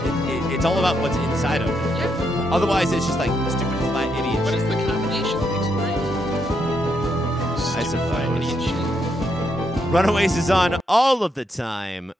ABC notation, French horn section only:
X:1
M:12/8
L:1/8
Q:3/8=111
K:Am
V:1 name="French horn section"
^C2 B, A,8 z | F2 E3 F G2 D E2 G | A2 G3 A B2 F G2 D | E2 D3 E ^G2 E B, B,2 |
^C2 D E2 G F4- F z |]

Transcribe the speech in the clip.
It, it, it's all about what's inside of them. Yeah, Otherwise, it's just like stupid flat idiot but shit. it's the combination that makes it great. I stupid flat suppose. idiot shit. Runaways is on all of the time.